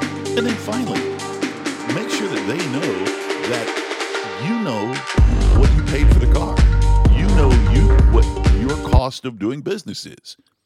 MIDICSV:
0, 0, Header, 1, 10, 480
1, 0, Start_track
1, 0, Key_signature, -2, "minor"
1, 0, Tempo, 468750
1, 1460, Time_signature, 4, 2, 24, 8
1, 9209, End_track
2, 0, Start_track
2, 0, Title_t, "Ambient pad"
2, 0, Program_c, 0, 92
2, 0, Note_on_c, 0, 62, 75
2, 0, Note_on_c, 0, 70, 76
2, 0, Note_on_c, 0, 79, 78
2, 4341, Note_off_c, 0, 62, 0
2, 4341, Note_off_c, 0, 70, 0
2, 4341, Note_off_c, 0, 79, 0
2, 5301, Note_on_c, 0, 62, 95
2, 5388, Note_on_c, 0, 70, 88
2, 5711, Note_on_c, 0, 79, 71
2, 9209, Note_off_c, 0, 62, 0
2, 9209, Note_off_c, 0, 70, 0
2, 9209, Note_off_c, 0, 79, 0
2, 9209, End_track
3, 0, Start_track
3, 0, Title_t, "Analog synth pad"
3, 0, Program_c, 1, 89
3, 0, Note_on_c, 1, 55, 86
3, 0, Note_on_c, 1, 62, 74
3, 0, Note_on_c, 1, 70, 93
3, 4300, Note_off_c, 1, 55, 0
3, 4300, Note_off_c, 1, 62, 0
3, 4300, Note_off_c, 1, 70, 0
3, 5301, Note_on_c, 1, 67, 89
3, 5301, Note_on_c, 1, 74, 77
3, 5301, Note_on_c, 1, 82, 93
3, 9131, Note_off_c, 1, 82, 0
3, 9209, Note_off_c, 1, 67, 0
3, 9209, Note_off_c, 1, 74, 0
3, 9209, End_track
4, 0, Start_track
4, 0, Title_t, "Synth pluck"
4, 0, Program_c, 2, 84
4, 261, Note_on_c, 2, 67, 87
4, 451, Note_off_c, 2, 67, 0
4, 885, Note_on_c, 2, 67, 88
4, 1365, Note_off_c, 2, 67, 0
4, 4100, Note_on_c, 2, 67, 91
4, 4290, Note_off_c, 2, 67, 0
4, 7940, Note_on_c, 2, 67, 90
4, 8131, Note_off_c, 2, 67, 0
4, 8565, Note_on_c, 2, 67, 93
4, 9045, Note_off_c, 2, 67, 0
4, 9209, End_track
5, 0, Start_track
5, 0, Title_t, "Horn section"
5, 0, Program_c, 3, 61
5, 741, Note_on_c, 3, 58, 83
5, 741, Note_on_c, 3, 62, 76
5, 741, Note_on_c, 3, 67, 93
5, 817, Note_off_c, 3, 62, 0
5, 817, Note_off_c, 3, 67, 0
5, 818, Note_off_c, 3, 58, 0
5, 1221, Note_on_c, 3, 58, 90
5, 1221, Note_on_c, 3, 62, 83
5, 1221, Note_on_c, 3, 67, 97
5, 1343, Note_off_c, 3, 58, 0
5, 1343, Note_off_c, 3, 62, 0
5, 1343, Note_off_c, 3, 67, 0
5, 1845, Note_on_c, 3, 58, 83
5, 1845, Note_on_c, 3, 62, 75
5, 1845, Note_on_c, 3, 67, 90
5, 2405, Note_off_c, 3, 58, 0
5, 2405, Note_off_c, 3, 62, 0
5, 2405, Note_off_c, 3, 67, 0
5, 2805, Note_on_c, 3, 58, 88
5, 2805, Note_on_c, 3, 62, 79
5, 2805, Note_on_c, 3, 67, 96
5, 3365, Note_off_c, 3, 58, 0
5, 3365, Note_off_c, 3, 62, 0
5, 3365, Note_off_c, 3, 67, 0
5, 3765, Note_on_c, 3, 58, 87
5, 3765, Note_on_c, 3, 62, 78
5, 3765, Note_on_c, 3, 67, 93
5, 3845, Note_off_c, 3, 58, 0
5, 3845, Note_off_c, 3, 62, 0
5, 3845, Note_off_c, 3, 67, 0
5, 4244, Note_on_c, 3, 58, 89
5, 4244, Note_on_c, 3, 62, 84
5, 4245, Note_on_c, 3, 67, 98
5, 4325, Note_off_c, 3, 58, 0
5, 4325, Note_off_c, 3, 62, 0
5, 4325, Note_off_c, 3, 67, 0
5, 4340, Note_on_c, 3, 58, 87
5, 4340, Note_on_c, 3, 62, 83
5, 4340, Note_on_c, 3, 67, 97
5, 4565, Note_off_c, 3, 58, 0
5, 4565, Note_off_c, 3, 62, 0
5, 4565, Note_off_c, 3, 67, 0
5, 4580, Note_on_c, 3, 58, 93
5, 4580, Note_on_c, 3, 62, 86
5, 4580, Note_on_c, 3, 67, 100
5, 4805, Note_off_c, 3, 58, 0
5, 4805, Note_off_c, 3, 62, 0
5, 4805, Note_off_c, 3, 67, 0
5, 4821, Note_on_c, 3, 58, 91
5, 4821, Note_on_c, 3, 62, 86
5, 4821, Note_on_c, 3, 67, 99
5, 5045, Note_off_c, 3, 58, 0
5, 5045, Note_off_c, 3, 62, 0
5, 5045, Note_off_c, 3, 67, 0
5, 5061, Note_on_c, 3, 58, 98
5, 5061, Note_on_c, 3, 62, 92
5, 5061, Note_on_c, 3, 67, 109
5, 5286, Note_off_c, 3, 58, 0
5, 5286, Note_off_c, 3, 62, 0
5, 5286, Note_off_c, 3, 67, 0
5, 9209, End_track
6, 0, Start_track
6, 0, Title_t, "Detuned saw bass"
6, 0, Program_c, 4, 39
6, 5301, Note_on_c, 4, 31, 99
6, 5662, Note_off_c, 4, 31, 0
6, 6164, Note_on_c, 4, 33, 95
6, 6485, Note_off_c, 4, 33, 0
6, 7221, Note_on_c, 4, 31, 98
6, 7582, Note_off_c, 4, 31, 0
6, 8085, Note_on_c, 4, 33, 98
6, 8405, Note_off_c, 4, 33, 0
6, 9141, Note_on_c, 4, 31, 98
6, 9209, Note_off_c, 4, 31, 0
6, 9209, End_track
7, 0, Start_track
7, 0, Title_t, "FM bass"
7, 0, Program_c, 5, 39
7, 5685, Note_on_c, 5, 29, 99
7, 5902, Note_off_c, 5, 29, 0
7, 6741, Note_on_c, 5, 31, 99
7, 7205, Note_off_c, 5, 31, 0
7, 7605, Note_on_c, 5, 29, 97
7, 7822, Note_off_c, 5, 29, 0
7, 7845, Note_on_c, 5, 31, 100
7, 8062, Note_off_c, 5, 31, 0
7, 9209, End_track
8, 0, Start_track
8, 0, Title_t, "Impact"
8, 0, Program_c, 6, 103
8, 5300, Note_on_c, 6, 60, 77
8, 7220, Note_off_c, 6, 60, 0
8, 9209, End_track
9, 0, Start_track
9, 0, Title_t, "Riser"
9, 0, Program_c, 7, 103
9, 0, Note_on_c, 7, 60, 78
9, 4340, Note_off_c, 7, 60, 0
9, 9209, End_track
10, 0, Start_track
10, 0, Title_t, "Drums"
10, 18, Note_on_c, 9, 38, 111
10, 20, Note_off_c, 9, 38, 0
10, 20, Note_on_c, 9, 38, 64
10, 20, Note_on_c, 9, 42, 83
10, 22, Note_on_c, 9, 54, 88
10, 23, Note_on_c, 9, 82, 36
10, 123, Note_off_c, 9, 38, 0
10, 123, Note_off_c, 9, 42, 0
10, 124, Note_off_c, 9, 54, 0
10, 126, Note_off_c, 9, 82, 0
10, 161, Note_on_c, 9, 38, 49
10, 165, Note_on_c, 9, 42, 37
10, 261, Note_on_c, 9, 46, 111
10, 262, Note_on_c, 9, 82, 90
10, 263, Note_off_c, 9, 38, 0
10, 263, Note_on_c, 9, 54, 65
10, 267, Note_off_c, 9, 42, 0
10, 363, Note_off_c, 9, 46, 0
10, 365, Note_off_c, 9, 54, 0
10, 365, Note_off_c, 9, 82, 0
10, 403, Note_on_c, 9, 82, 51
10, 404, Note_on_c, 9, 38, 59
10, 405, Note_on_c, 9, 76, 76
10, 499, Note_off_c, 9, 82, 0
10, 499, Note_on_c, 9, 82, 39
10, 500, Note_off_c, 9, 38, 0
10, 500, Note_on_c, 9, 38, 62
10, 500, Note_on_c, 9, 42, 78
10, 503, Note_on_c, 9, 54, 86
10, 507, Note_off_c, 9, 76, 0
10, 602, Note_off_c, 9, 82, 0
10, 603, Note_off_c, 9, 38, 0
10, 603, Note_off_c, 9, 42, 0
10, 605, Note_off_c, 9, 54, 0
10, 645, Note_on_c, 9, 42, 36
10, 646, Note_on_c, 9, 38, 55
10, 739, Note_on_c, 9, 54, 66
10, 740, Note_on_c, 9, 46, 106
10, 746, Note_on_c, 9, 82, 95
10, 747, Note_off_c, 9, 42, 0
10, 749, Note_off_c, 9, 38, 0
10, 841, Note_off_c, 9, 54, 0
10, 842, Note_off_c, 9, 46, 0
10, 848, Note_off_c, 9, 82, 0
10, 884, Note_on_c, 9, 42, 39
10, 884, Note_on_c, 9, 82, 55
10, 980, Note_off_c, 9, 42, 0
10, 980, Note_on_c, 9, 38, 70
10, 980, Note_on_c, 9, 42, 80
10, 983, Note_on_c, 9, 54, 90
10, 985, Note_off_c, 9, 82, 0
10, 985, Note_on_c, 9, 82, 41
10, 1083, Note_off_c, 9, 38, 0
10, 1083, Note_off_c, 9, 42, 0
10, 1085, Note_off_c, 9, 54, 0
10, 1087, Note_off_c, 9, 82, 0
10, 1126, Note_on_c, 9, 38, 44
10, 1220, Note_on_c, 9, 46, 110
10, 1222, Note_off_c, 9, 38, 0
10, 1222, Note_on_c, 9, 38, 43
10, 1226, Note_on_c, 9, 54, 72
10, 1228, Note_on_c, 9, 82, 86
10, 1322, Note_off_c, 9, 46, 0
10, 1324, Note_off_c, 9, 38, 0
10, 1329, Note_off_c, 9, 54, 0
10, 1330, Note_off_c, 9, 82, 0
10, 1363, Note_on_c, 9, 82, 56
10, 1364, Note_on_c, 9, 42, 54
10, 1456, Note_off_c, 9, 82, 0
10, 1456, Note_on_c, 9, 82, 37
10, 1460, Note_off_c, 9, 42, 0
10, 1460, Note_on_c, 9, 38, 73
10, 1460, Note_on_c, 9, 42, 78
10, 1460, Note_on_c, 9, 54, 84
10, 1558, Note_off_c, 9, 82, 0
10, 1562, Note_off_c, 9, 54, 0
10, 1563, Note_off_c, 9, 38, 0
10, 1563, Note_off_c, 9, 42, 0
10, 1605, Note_on_c, 9, 42, 37
10, 1699, Note_on_c, 9, 54, 69
10, 1700, Note_on_c, 9, 38, 78
10, 1700, Note_on_c, 9, 46, 113
10, 1707, Note_off_c, 9, 42, 0
10, 1708, Note_on_c, 9, 82, 100
10, 1802, Note_off_c, 9, 38, 0
10, 1802, Note_off_c, 9, 46, 0
10, 1802, Note_off_c, 9, 54, 0
10, 1810, Note_off_c, 9, 82, 0
10, 1839, Note_on_c, 9, 82, 58
10, 1844, Note_on_c, 9, 42, 50
10, 1939, Note_on_c, 9, 38, 121
10, 1940, Note_off_c, 9, 38, 0
10, 1940, Note_off_c, 9, 42, 0
10, 1940, Note_on_c, 9, 38, 81
10, 1940, Note_on_c, 9, 42, 79
10, 1942, Note_off_c, 9, 82, 0
10, 1945, Note_on_c, 9, 54, 82
10, 1950, Note_on_c, 9, 82, 46
10, 2043, Note_off_c, 9, 38, 0
10, 2043, Note_off_c, 9, 42, 0
10, 2048, Note_off_c, 9, 54, 0
10, 2052, Note_off_c, 9, 82, 0
10, 2084, Note_on_c, 9, 42, 36
10, 2176, Note_on_c, 9, 82, 94
10, 2180, Note_on_c, 9, 38, 82
10, 2180, Note_on_c, 9, 46, 115
10, 2180, Note_on_c, 9, 54, 68
10, 2187, Note_off_c, 9, 42, 0
10, 2279, Note_off_c, 9, 82, 0
10, 2282, Note_off_c, 9, 38, 0
10, 2282, Note_off_c, 9, 46, 0
10, 2282, Note_off_c, 9, 54, 0
10, 2321, Note_on_c, 9, 82, 56
10, 2416, Note_on_c, 9, 46, 77
10, 2420, Note_on_c, 9, 38, 81
10, 2420, Note_on_c, 9, 42, 75
10, 2421, Note_off_c, 9, 82, 0
10, 2421, Note_on_c, 9, 82, 43
10, 2519, Note_off_c, 9, 46, 0
10, 2523, Note_off_c, 9, 38, 0
10, 2523, Note_off_c, 9, 42, 0
10, 2524, Note_off_c, 9, 82, 0
10, 2564, Note_on_c, 9, 42, 35
10, 2569, Note_off_c, 9, 42, 0
10, 2569, Note_on_c, 9, 42, 42
10, 2654, Note_on_c, 9, 82, 106
10, 2660, Note_on_c, 9, 38, 85
10, 2660, Note_on_c, 9, 46, 117
10, 2665, Note_on_c, 9, 54, 67
10, 2672, Note_off_c, 9, 42, 0
10, 2757, Note_off_c, 9, 82, 0
10, 2762, Note_off_c, 9, 38, 0
10, 2762, Note_off_c, 9, 46, 0
10, 2767, Note_off_c, 9, 54, 0
10, 2802, Note_on_c, 9, 82, 56
10, 2804, Note_on_c, 9, 42, 37
10, 2894, Note_on_c, 9, 38, 118
10, 2898, Note_off_c, 9, 82, 0
10, 2898, Note_on_c, 9, 82, 42
10, 2900, Note_off_c, 9, 38, 0
10, 2900, Note_off_c, 9, 42, 0
10, 2900, Note_on_c, 9, 38, 90
10, 2900, Note_on_c, 9, 42, 79
10, 2901, Note_on_c, 9, 54, 93
10, 3000, Note_off_c, 9, 82, 0
10, 3002, Note_off_c, 9, 38, 0
10, 3002, Note_off_c, 9, 42, 0
10, 3003, Note_off_c, 9, 54, 0
10, 3131, Note_on_c, 9, 38, 113
10, 3135, Note_on_c, 9, 54, 88
10, 3136, Note_on_c, 9, 82, 97
10, 3140, Note_off_c, 9, 38, 0
10, 3140, Note_on_c, 9, 38, 93
10, 3140, Note_on_c, 9, 46, 117
10, 3140, Note_on_c, 9, 76, 66
10, 3237, Note_off_c, 9, 54, 0
10, 3238, Note_off_c, 9, 82, 0
10, 3243, Note_off_c, 9, 38, 0
10, 3243, Note_off_c, 9, 46, 0
10, 3243, Note_off_c, 9, 76, 0
10, 3284, Note_on_c, 9, 42, 55
10, 3286, Note_on_c, 9, 38, 95
10, 3286, Note_on_c, 9, 54, 87
10, 3287, Note_on_c, 9, 82, 61
10, 3380, Note_off_c, 9, 38, 0
10, 3380, Note_off_c, 9, 42, 0
10, 3380, Note_on_c, 9, 38, 95
10, 3380, Note_on_c, 9, 42, 76
10, 3382, Note_off_c, 9, 54, 0
10, 3382, Note_off_c, 9, 82, 0
10, 3382, Note_on_c, 9, 54, 85
10, 3382, Note_on_c, 9, 82, 43
10, 3385, Note_off_c, 9, 38, 0
10, 3385, Note_on_c, 9, 38, 102
10, 3483, Note_off_c, 9, 42, 0
10, 3484, Note_off_c, 9, 54, 0
10, 3484, Note_off_c, 9, 82, 0
10, 3488, Note_off_c, 9, 38, 0
10, 3525, Note_on_c, 9, 38, 88
10, 3525, Note_on_c, 9, 42, 37
10, 3529, Note_on_c, 9, 54, 85
10, 3533, Note_off_c, 9, 38, 0
10, 3533, Note_on_c, 9, 38, 100
10, 3614, Note_off_c, 9, 54, 0
10, 3614, Note_on_c, 9, 54, 76
10, 3620, Note_off_c, 9, 38, 0
10, 3620, Note_on_c, 9, 38, 94
10, 3620, Note_on_c, 9, 46, 115
10, 3620, Note_on_c, 9, 82, 101
10, 3627, Note_off_c, 9, 42, 0
10, 3716, Note_off_c, 9, 54, 0
10, 3722, Note_off_c, 9, 38, 0
10, 3722, Note_off_c, 9, 46, 0
10, 3723, Note_off_c, 9, 82, 0
10, 3765, Note_on_c, 9, 38, 84
10, 3765, Note_on_c, 9, 42, 51
10, 3765, Note_on_c, 9, 82, 57
10, 3771, Note_off_c, 9, 38, 0
10, 3771, Note_on_c, 9, 38, 42
10, 3860, Note_off_c, 9, 38, 0
10, 3860, Note_off_c, 9, 42, 0
10, 3860, Note_on_c, 9, 38, 99
10, 3860, Note_on_c, 9, 42, 77
10, 3864, Note_off_c, 9, 38, 0
10, 3864, Note_on_c, 9, 38, 111
10, 3864, Note_on_c, 9, 54, 98
10, 3865, Note_off_c, 9, 82, 0
10, 3865, Note_on_c, 9, 82, 43
10, 3963, Note_off_c, 9, 42, 0
10, 3966, Note_off_c, 9, 38, 0
10, 3967, Note_off_c, 9, 54, 0
10, 3968, Note_off_c, 9, 82, 0
10, 4005, Note_on_c, 9, 38, 86
10, 4005, Note_on_c, 9, 42, 38
10, 4012, Note_off_c, 9, 38, 0
10, 4012, Note_on_c, 9, 38, 59
10, 4098, Note_on_c, 9, 54, 64
10, 4099, Note_on_c, 9, 82, 94
10, 4101, Note_off_c, 9, 38, 0
10, 4101, Note_on_c, 9, 38, 101
10, 4101, Note_on_c, 9, 46, 111
10, 4107, Note_off_c, 9, 42, 0
10, 4200, Note_off_c, 9, 54, 0
10, 4201, Note_off_c, 9, 82, 0
10, 4203, Note_off_c, 9, 38, 0
10, 4203, Note_off_c, 9, 46, 0
10, 4245, Note_on_c, 9, 38, 89
10, 4245, Note_on_c, 9, 76, 82
10, 4247, Note_off_c, 9, 38, 0
10, 4247, Note_on_c, 9, 38, 62
10, 4250, Note_on_c, 9, 82, 54
10, 4347, Note_off_c, 9, 76, 0
10, 4350, Note_off_c, 9, 38, 0
10, 4352, Note_off_c, 9, 82, 0
10, 5061, Note_on_c, 9, 39, 91
10, 5163, Note_off_c, 9, 39, 0
10, 5205, Note_on_c, 9, 39, 101
10, 5301, Note_on_c, 9, 36, 124
10, 5301, Note_on_c, 9, 42, 84
10, 5301, Note_on_c, 9, 49, 108
10, 5303, Note_on_c, 9, 54, 82
10, 5307, Note_off_c, 9, 39, 0
10, 5403, Note_off_c, 9, 36, 0
10, 5403, Note_off_c, 9, 42, 0
10, 5403, Note_off_c, 9, 49, 0
10, 5405, Note_off_c, 9, 54, 0
10, 5445, Note_on_c, 9, 42, 41
10, 5532, Note_on_c, 9, 54, 72
10, 5540, Note_on_c, 9, 46, 114
10, 5547, Note_off_c, 9, 42, 0
10, 5634, Note_off_c, 9, 54, 0
10, 5643, Note_off_c, 9, 46, 0
10, 5685, Note_on_c, 9, 42, 55
10, 5777, Note_on_c, 9, 39, 127
10, 5780, Note_off_c, 9, 42, 0
10, 5780, Note_on_c, 9, 42, 84
10, 5781, Note_on_c, 9, 36, 107
10, 5781, Note_on_c, 9, 38, 112
10, 5790, Note_on_c, 9, 54, 92
10, 5879, Note_off_c, 9, 39, 0
10, 5883, Note_off_c, 9, 36, 0
10, 5883, Note_off_c, 9, 38, 0
10, 5883, Note_off_c, 9, 42, 0
10, 5892, Note_off_c, 9, 54, 0
10, 5925, Note_on_c, 9, 42, 39
10, 5925, Note_on_c, 9, 76, 69
10, 6017, Note_on_c, 9, 39, 65
10, 6018, Note_on_c, 9, 54, 61
10, 6020, Note_on_c, 9, 46, 110
10, 6027, Note_off_c, 9, 42, 0
10, 6027, Note_off_c, 9, 76, 0
10, 6120, Note_off_c, 9, 39, 0
10, 6121, Note_off_c, 9, 54, 0
10, 6123, Note_off_c, 9, 46, 0
10, 6260, Note_on_c, 9, 42, 85
10, 6261, Note_on_c, 9, 36, 121
10, 6262, Note_on_c, 9, 46, 87
10, 6363, Note_off_c, 9, 36, 0
10, 6363, Note_off_c, 9, 42, 0
10, 6365, Note_off_c, 9, 46, 0
10, 6405, Note_on_c, 9, 42, 38
10, 6407, Note_off_c, 9, 42, 0
10, 6407, Note_on_c, 9, 42, 47
10, 6494, Note_on_c, 9, 54, 70
10, 6500, Note_on_c, 9, 46, 113
10, 6509, Note_off_c, 9, 42, 0
10, 6597, Note_off_c, 9, 54, 0
10, 6603, Note_off_c, 9, 46, 0
10, 6645, Note_on_c, 9, 42, 38
10, 6738, Note_on_c, 9, 39, 127
10, 6739, Note_on_c, 9, 54, 83
10, 6740, Note_on_c, 9, 38, 111
10, 6741, Note_off_c, 9, 42, 0
10, 6741, Note_on_c, 9, 36, 105
10, 6741, Note_on_c, 9, 42, 85
10, 6840, Note_off_c, 9, 39, 0
10, 6842, Note_off_c, 9, 54, 0
10, 6843, Note_off_c, 9, 36, 0
10, 6843, Note_off_c, 9, 38, 0
10, 6843, Note_off_c, 9, 42, 0
10, 6885, Note_on_c, 9, 76, 78
10, 6972, Note_on_c, 9, 38, 48
10, 6979, Note_on_c, 9, 54, 76
10, 6981, Note_on_c, 9, 46, 115
10, 6988, Note_off_c, 9, 76, 0
10, 7074, Note_off_c, 9, 38, 0
10, 7081, Note_off_c, 9, 54, 0
10, 7083, Note_off_c, 9, 46, 0
10, 7125, Note_on_c, 9, 42, 57
10, 7221, Note_off_c, 9, 42, 0
10, 7221, Note_on_c, 9, 36, 126
10, 7221, Note_on_c, 9, 42, 84
10, 7225, Note_on_c, 9, 54, 86
10, 7323, Note_off_c, 9, 36, 0
10, 7323, Note_off_c, 9, 42, 0
10, 7327, Note_off_c, 9, 54, 0
10, 7365, Note_on_c, 9, 42, 41
10, 7369, Note_on_c, 9, 38, 46
10, 7460, Note_on_c, 9, 46, 115
10, 7460, Note_on_c, 9, 54, 70
10, 7467, Note_off_c, 9, 42, 0
10, 7471, Note_off_c, 9, 38, 0
10, 7563, Note_off_c, 9, 46, 0
10, 7563, Note_off_c, 9, 54, 0
10, 7605, Note_on_c, 9, 42, 52
10, 7606, Note_on_c, 9, 38, 43
10, 7694, Note_on_c, 9, 54, 85
10, 7697, Note_on_c, 9, 39, 127
10, 7701, Note_off_c, 9, 42, 0
10, 7701, Note_on_c, 9, 36, 109
10, 7701, Note_on_c, 9, 42, 84
10, 7702, Note_off_c, 9, 38, 0
10, 7702, Note_on_c, 9, 38, 111
10, 7797, Note_off_c, 9, 54, 0
10, 7800, Note_off_c, 9, 39, 0
10, 7803, Note_off_c, 9, 36, 0
10, 7803, Note_off_c, 9, 42, 0
10, 7804, Note_off_c, 9, 38, 0
10, 7841, Note_on_c, 9, 38, 51
10, 7845, Note_on_c, 9, 42, 39
10, 7845, Note_on_c, 9, 76, 66
10, 7935, Note_on_c, 9, 54, 64
10, 7940, Note_on_c, 9, 46, 112
10, 7943, Note_off_c, 9, 38, 0
10, 7947, Note_off_c, 9, 42, 0
10, 7947, Note_off_c, 9, 76, 0
10, 8038, Note_off_c, 9, 54, 0
10, 8043, Note_off_c, 9, 46, 0
10, 8086, Note_on_c, 9, 38, 56
10, 8181, Note_on_c, 9, 36, 124
10, 8181, Note_on_c, 9, 42, 78
10, 8183, Note_on_c, 9, 54, 97
10, 8189, Note_off_c, 9, 38, 0
10, 8283, Note_off_c, 9, 36, 0
10, 8283, Note_off_c, 9, 42, 0
10, 8285, Note_off_c, 9, 54, 0
10, 8320, Note_on_c, 9, 38, 49
10, 8325, Note_on_c, 9, 42, 37
10, 8415, Note_on_c, 9, 54, 74
10, 8421, Note_on_c, 9, 46, 112
10, 8422, Note_off_c, 9, 38, 0
10, 8427, Note_off_c, 9, 42, 0
10, 8517, Note_off_c, 9, 54, 0
10, 8523, Note_off_c, 9, 46, 0
10, 8565, Note_on_c, 9, 42, 38
10, 8655, Note_on_c, 9, 38, 115
10, 8657, Note_on_c, 9, 39, 127
10, 8659, Note_on_c, 9, 54, 94
10, 8661, Note_off_c, 9, 42, 0
10, 8661, Note_on_c, 9, 36, 108
10, 8661, Note_on_c, 9, 42, 81
10, 8758, Note_off_c, 9, 38, 0
10, 8760, Note_off_c, 9, 39, 0
10, 8762, Note_off_c, 9, 54, 0
10, 8763, Note_off_c, 9, 36, 0
10, 8763, Note_off_c, 9, 42, 0
10, 8807, Note_on_c, 9, 38, 48
10, 8896, Note_off_c, 9, 38, 0
10, 8896, Note_on_c, 9, 38, 43
10, 8901, Note_on_c, 9, 46, 115
10, 8901, Note_on_c, 9, 76, 84
10, 8908, Note_on_c, 9, 54, 74
10, 8999, Note_off_c, 9, 38, 0
10, 9003, Note_off_c, 9, 46, 0
10, 9003, Note_off_c, 9, 76, 0
10, 9011, Note_off_c, 9, 54, 0
10, 9045, Note_on_c, 9, 42, 56
10, 9141, Note_off_c, 9, 42, 0
10, 9141, Note_on_c, 9, 36, 124
10, 9141, Note_on_c, 9, 42, 81
10, 9144, Note_on_c, 9, 54, 96
10, 9209, Note_off_c, 9, 36, 0
10, 9209, Note_off_c, 9, 42, 0
10, 9209, Note_off_c, 9, 54, 0
10, 9209, End_track
0, 0, End_of_file